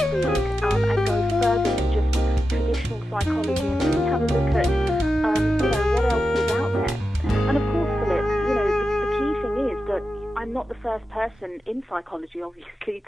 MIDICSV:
0, 0, Header, 1, 6, 480
1, 0, Start_track
1, 0, Key_signature, -4, "major"
1, 0, Tempo, 357143
1, 964, Time_signature, 3, 2, 24, 8
1, 7205, Tempo, 372671
1, 8645, Tempo, 403497
1, 9605, Tempo, 421348
1, 15866, End_track
2, 0, Start_track
2, 0, Title_t, "Alto saxophone"
2, 0, Program_c, 0, 65
2, 34, Note_on_c, 0, 73, 83
2, 191, Note_on_c, 0, 72, 75
2, 211, Note_off_c, 0, 73, 0
2, 374, Note_on_c, 0, 68, 73
2, 394, Note_off_c, 0, 72, 0
2, 508, Note_on_c, 0, 67, 77
2, 528, Note_off_c, 0, 68, 0
2, 807, Note_off_c, 0, 67, 0
2, 825, Note_on_c, 0, 68, 76
2, 1011, Note_on_c, 0, 70, 80
2, 1031, Note_off_c, 0, 68, 0
2, 1290, Note_off_c, 0, 70, 0
2, 1298, Note_on_c, 0, 67, 93
2, 1477, Note_on_c, 0, 65, 78
2, 1497, Note_off_c, 0, 67, 0
2, 1754, Note_off_c, 0, 65, 0
2, 1762, Note_on_c, 0, 65, 90
2, 2362, Note_off_c, 0, 65, 0
2, 4375, Note_on_c, 0, 63, 67
2, 4640, Note_off_c, 0, 63, 0
2, 4670, Note_on_c, 0, 60, 73
2, 4839, Note_on_c, 0, 61, 71
2, 4860, Note_off_c, 0, 60, 0
2, 5145, Note_on_c, 0, 63, 81
2, 5165, Note_off_c, 0, 61, 0
2, 5327, Note_on_c, 0, 65, 84
2, 5348, Note_off_c, 0, 63, 0
2, 5616, Note_off_c, 0, 65, 0
2, 5635, Note_on_c, 0, 58, 60
2, 5807, Note_on_c, 0, 61, 60
2, 5827, Note_off_c, 0, 58, 0
2, 6096, Note_off_c, 0, 61, 0
2, 6108, Note_on_c, 0, 65, 81
2, 6293, Note_on_c, 0, 67, 83
2, 6313, Note_off_c, 0, 65, 0
2, 6572, Note_on_c, 0, 65, 82
2, 6592, Note_off_c, 0, 67, 0
2, 6748, Note_on_c, 0, 63, 71
2, 6768, Note_off_c, 0, 65, 0
2, 7520, Note_off_c, 0, 63, 0
2, 7545, Note_on_c, 0, 67, 86
2, 7710, Note_on_c, 0, 68, 78
2, 7730, Note_off_c, 0, 67, 0
2, 8001, Note_on_c, 0, 70, 84
2, 8020, Note_off_c, 0, 68, 0
2, 9124, Note_off_c, 0, 70, 0
2, 9623, Note_on_c, 0, 68, 72
2, 13360, Note_off_c, 0, 68, 0
2, 15866, End_track
3, 0, Start_track
3, 0, Title_t, "Grand piano"
3, 0, Program_c, 1, 0
3, 317, Note_on_c, 1, 60, 72
3, 318, Note_on_c, 1, 61, 68
3, 324, Note_on_c, 1, 65, 64
3, 336, Note_on_c, 1, 67, 81
3, 469, Note_off_c, 1, 60, 0
3, 469, Note_off_c, 1, 61, 0
3, 472, Note_off_c, 1, 65, 0
3, 478, Note_off_c, 1, 67, 0
3, 2225, Note_on_c, 1, 58, 61
3, 2232, Note_on_c, 1, 60, 54
3, 2239, Note_on_c, 1, 63, 56
3, 2248, Note_on_c, 1, 67, 68
3, 2844, Note_off_c, 1, 58, 0
3, 2848, Note_off_c, 1, 60, 0
3, 2851, Note_off_c, 1, 63, 0
3, 2856, Note_off_c, 1, 67, 0
3, 2881, Note_on_c, 1, 58, 59
3, 2887, Note_on_c, 1, 60, 51
3, 2888, Note_on_c, 1, 63, 52
3, 2901, Note_on_c, 1, 67, 60
3, 3162, Note_off_c, 1, 58, 0
3, 3165, Note_off_c, 1, 60, 0
3, 3165, Note_off_c, 1, 63, 0
3, 3172, Note_off_c, 1, 67, 0
3, 3369, Note_on_c, 1, 60, 44
3, 3373, Note_on_c, 1, 58, 45
3, 3376, Note_on_c, 1, 63, 42
3, 3387, Note_on_c, 1, 70, 55
3, 3646, Note_off_c, 1, 60, 0
3, 3648, Note_off_c, 1, 58, 0
3, 3649, Note_off_c, 1, 63, 0
3, 3655, Note_off_c, 1, 70, 0
3, 5107, Note_on_c, 1, 58, 65
3, 5110, Note_on_c, 1, 61, 55
3, 5118, Note_on_c, 1, 65, 56
3, 5123, Note_on_c, 1, 67, 68
3, 5725, Note_off_c, 1, 58, 0
3, 5727, Note_off_c, 1, 61, 0
3, 5731, Note_off_c, 1, 65, 0
3, 5734, Note_off_c, 1, 67, 0
3, 5763, Note_on_c, 1, 58, 61
3, 5776, Note_on_c, 1, 61, 60
3, 5781, Note_on_c, 1, 65, 56
3, 5787, Note_on_c, 1, 67, 74
3, 6043, Note_off_c, 1, 58, 0
3, 6050, Note_off_c, 1, 61, 0
3, 6052, Note_off_c, 1, 65, 0
3, 6055, Note_off_c, 1, 67, 0
3, 6251, Note_on_c, 1, 58, 58
3, 6261, Note_on_c, 1, 61, 55
3, 6262, Note_on_c, 1, 65, 53
3, 6266, Note_on_c, 1, 67, 66
3, 6527, Note_off_c, 1, 58, 0
3, 6532, Note_off_c, 1, 61, 0
3, 6533, Note_off_c, 1, 65, 0
3, 6535, Note_off_c, 1, 67, 0
3, 7506, Note_on_c, 1, 60, 65
3, 7507, Note_on_c, 1, 61, 62
3, 7514, Note_on_c, 1, 65, 58
3, 7514, Note_on_c, 1, 68, 71
3, 7657, Note_off_c, 1, 60, 0
3, 7657, Note_off_c, 1, 61, 0
3, 7660, Note_off_c, 1, 65, 0
3, 7661, Note_off_c, 1, 68, 0
3, 8162, Note_on_c, 1, 58, 52
3, 8163, Note_on_c, 1, 61, 51
3, 8167, Note_on_c, 1, 65, 51
3, 8178, Note_on_c, 1, 67, 59
3, 8891, Note_off_c, 1, 58, 0
3, 8892, Note_off_c, 1, 61, 0
3, 8894, Note_off_c, 1, 65, 0
3, 8899, Note_off_c, 1, 67, 0
3, 8947, Note_on_c, 1, 58, 64
3, 8954, Note_on_c, 1, 61, 60
3, 8964, Note_on_c, 1, 67, 75
3, 8967, Note_on_c, 1, 65, 61
3, 9099, Note_off_c, 1, 58, 0
3, 9102, Note_off_c, 1, 61, 0
3, 9107, Note_off_c, 1, 67, 0
3, 9109, Note_off_c, 1, 65, 0
3, 9547, Note_on_c, 1, 44, 64
3, 9578, Note_on_c, 1, 56, 55
3, 9613, Note_on_c, 1, 58, 55
3, 9650, Note_on_c, 1, 60, 55
3, 9677, Note_on_c, 1, 68, 71
3, 10103, Note_on_c, 1, 70, 41
3, 10186, Note_on_c, 1, 75, 40
3, 10288, Note_on_c, 1, 79, 38
3, 10387, Note_on_c, 1, 82, 35
3, 10503, Note_on_c, 1, 87, 34
3, 10623, Note_on_c, 1, 91, 33
3, 10757, Note_on_c, 1, 94, 32
3, 14158, Note_off_c, 1, 70, 0
3, 14166, Note_off_c, 1, 44, 0
3, 14181, Note_off_c, 1, 56, 0
3, 14198, Note_off_c, 1, 58, 0
3, 14199, Note_off_c, 1, 75, 0
3, 14216, Note_off_c, 1, 60, 0
3, 14230, Note_off_c, 1, 68, 0
3, 14250, Note_off_c, 1, 79, 0
3, 14299, Note_off_c, 1, 82, 0
3, 14357, Note_off_c, 1, 87, 0
3, 14417, Note_off_c, 1, 91, 0
3, 14484, Note_off_c, 1, 94, 0
3, 15866, End_track
4, 0, Start_track
4, 0, Title_t, "Upright bass"
4, 0, Program_c, 2, 32
4, 0, Note_on_c, 2, 39, 84
4, 423, Note_off_c, 2, 39, 0
4, 471, Note_on_c, 2, 34, 70
4, 923, Note_off_c, 2, 34, 0
4, 947, Note_on_c, 2, 32, 86
4, 2341, Note_off_c, 2, 32, 0
4, 2390, Note_on_c, 2, 36, 80
4, 3782, Note_off_c, 2, 36, 0
4, 3822, Note_on_c, 2, 34, 82
4, 4298, Note_off_c, 2, 34, 0
4, 4313, Note_on_c, 2, 41, 87
4, 4778, Note_off_c, 2, 41, 0
4, 4786, Note_on_c, 2, 43, 82
4, 4946, Note_on_c, 2, 41, 49
4, 4966, Note_off_c, 2, 43, 0
4, 5103, Note_off_c, 2, 41, 0
4, 5111, Note_on_c, 2, 37, 55
4, 5266, Note_off_c, 2, 37, 0
4, 5276, Note_on_c, 2, 39, 78
4, 5745, Note_off_c, 2, 39, 0
4, 5759, Note_on_c, 2, 37, 80
4, 6227, Note_off_c, 2, 37, 0
4, 6235, Note_on_c, 2, 36, 79
4, 6705, Note_off_c, 2, 36, 0
4, 6713, Note_on_c, 2, 34, 76
4, 7008, Note_off_c, 2, 34, 0
4, 7192, Note_on_c, 2, 32, 82
4, 7647, Note_off_c, 2, 32, 0
4, 7655, Note_on_c, 2, 36, 78
4, 8129, Note_off_c, 2, 36, 0
4, 8150, Note_on_c, 2, 39, 76
4, 8629, Note_off_c, 2, 39, 0
4, 8635, Note_on_c, 2, 43, 76
4, 9090, Note_off_c, 2, 43, 0
4, 9097, Note_on_c, 2, 46, 75
4, 9260, Note_off_c, 2, 46, 0
4, 9260, Note_on_c, 2, 43, 45
4, 9420, Note_off_c, 2, 43, 0
4, 9427, Note_on_c, 2, 39, 56
4, 9588, Note_off_c, 2, 39, 0
4, 9611, Note_on_c, 2, 32, 81
4, 14151, Note_off_c, 2, 32, 0
4, 15866, End_track
5, 0, Start_track
5, 0, Title_t, "Muted upright bass strokes"
5, 7022, Note_on_c, 9, 29, 36
5, 7157, Note_off_c, 9, 29, 0
5, 15866, End_track
6, 0, Start_track
6, 0, Title_t, "Drums"
6, 301, Note_on_c, 9, 51, 44
6, 435, Note_off_c, 9, 51, 0
6, 470, Note_on_c, 9, 44, 54
6, 470, Note_on_c, 9, 51, 65
6, 604, Note_off_c, 9, 44, 0
6, 604, Note_off_c, 9, 51, 0
6, 780, Note_on_c, 9, 51, 42
6, 914, Note_off_c, 9, 51, 0
6, 949, Note_on_c, 9, 51, 59
6, 1083, Note_off_c, 9, 51, 0
6, 1429, Note_on_c, 9, 44, 52
6, 1429, Note_on_c, 9, 51, 68
6, 1563, Note_off_c, 9, 44, 0
6, 1563, Note_off_c, 9, 51, 0
6, 1740, Note_on_c, 9, 51, 43
6, 1875, Note_off_c, 9, 51, 0
6, 1913, Note_on_c, 9, 44, 56
6, 1913, Note_on_c, 9, 51, 63
6, 2048, Note_off_c, 9, 44, 0
6, 2048, Note_off_c, 9, 51, 0
6, 2217, Note_on_c, 9, 38, 36
6, 2217, Note_on_c, 9, 51, 45
6, 2351, Note_off_c, 9, 38, 0
6, 2351, Note_off_c, 9, 51, 0
6, 2390, Note_on_c, 9, 51, 61
6, 2525, Note_off_c, 9, 51, 0
6, 2864, Note_on_c, 9, 44, 52
6, 2864, Note_on_c, 9, 51, 69
6, 2998, Note_off_c, 9, 44, 0
6, 2998, Note_off_c, 9, 51, 0
6, 3186, Note_on_c, 9, 36, 53
6, 3191, Note_on_c, 9, 51, 41
6, 3320, Note_off_c, 9, 36, 0
6, 3325, Note_off_c, 9, 51, 0
6, 3357, Note_on_c, 9, 51, 54
6, 3491, Note_off_c, 9, 51, 0
6, 3666, Note_on_c, 9, 38, 33
6, 3801, Note_off_c, 9, 38, 0
6, 3829, Note_on_c, 9, 51, 51
6, 3963, Note_off_c, 9, 51, 0
6, 4308, Note_on_c, 9, 44, 62
6, 4308, Note_on_c, 9, 51, 70
6, 4442, Note_off_c, 9, 44, 0
6, 4442, Note_off_c, 9, 51, 0
6, 4618, Note_on_c, 9, 51, 42
6, 4752, Note_off_c, 9, 51, 0
6, 4788, Note_on_c, 9, 44, 55
6, 4788, Note_on_c, 9, 51, 61
6, 4922, Note_off_c, 9, 44, 0
6, 4922, Note_off_c, 9, 51, 0
6, 5107, Note_on_c, 9, 38, 50
6, 5107, Note_on_c, 9, 51, 43
6, 5241, Note_off_c, 9, 38, 0
6, 5241, Note_off_c, 9, 51, 0
6, 5274, Note_on_c, 9, 51, 50
6, 5408, Note_off_c, 9, 51, 0
6, 5758, Note_on_c, 9, 51, 56
6, 5892, Note_off_c, 9, 51, 0
6, 6072, Note_on_c, 9, 36, 48
6, 6206, Note_off_c, 9, 36, 0
6, 6235, Note_on_c, 9, 44, 50
6, 6235, Note_on_c, 9, 51, 62
6, 6370, Note_off_c, 9, 44, 0
6, 6370, Note_off_c, 9, 51, 0
6, 6545, Note_on_c, 9, 51, 43
6, 6679, Note_off_c, 9, 51, 0
6, 6718, Note_on_c, 9, 51, 50
6, 6853, Note_off_c, 9, 51, 0
6, 7197, Note_on_c, 9, 44, 50
6, 7197, Note_on_c, 9, 51, 63
6, 7326, Note_off_c, 9, 44, 0
6, 7326, Note_off_c, 9, 51, 0
6, 7502, Note_on_c, 9, 51, 42
6, 7630, Note_off_c, 9, 51, 0
6, 7676, Note_on_c, 9, 44, 55
6, 7676, Note_on_c, 9, 51, 58
6, 7804, Note_off_c, 9, 44, 0
6, 7804, Note_off_c, 9, 51, 0
6, 7986, Note_on_c, 9, 51, 40
6, 8115, Note_off_c, 9, 51, 0
6, 8158, Note_on_c, 9, 51, 53
6, 8287, Note_off_c, 9, 51, 0
6, 8474, Note_on_c, 9, 38, 36
6, 8603, Note_off_c, 9, 38, 0
6, 8647, Note_on_c, 9, 44, 64
6, 8647, Note_on_c, 9, 51, 60
6, 8766, Note_off_c, 9, 44, 0
6, 8766, Note_off_c, 9, 51, 0
6, 9125, Note_on_c, 9, 44, 51
6, 9125, Note_on_c, 9, 51, 61
6, 9244, Note_off_c, 9, 44, 0
6, 9244, Note_off_c, 9, 51, 0
6, 9443, Note_on_c, 9, 51, 38
6, 9562, Note_off_c, 9, 51, 0
6, 9611, Note_on_c, 9, 36, 52
6, 9619, Note_on_c, 9, 49, 56
6, 9725, Note_off_c, 9, 36, 0
6, 9733, Note_off_c, 9, 49, 0
6, 15866, End_track
0, 0, End_of_file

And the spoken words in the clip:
speak, um, and go further than just traditional psychology, and really have a look at um, you know, what else was out there. And of course, Philip, you know, the, the key thing is that I'm not the first person in psychology, obviously,